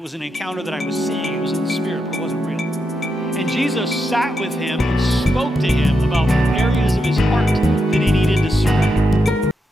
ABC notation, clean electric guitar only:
X:1
M:4/4
L:1/8
Q:"Swing 16ths" 1/4=101
K:F#dor
V:1 name="Clean electric guitar"
z8 | z8 | [B,FAc=d]4- [B,FAcd] [B,FAcd]3 | [G,D^ABf]4- [G,DABf] [G,DABf]3 |]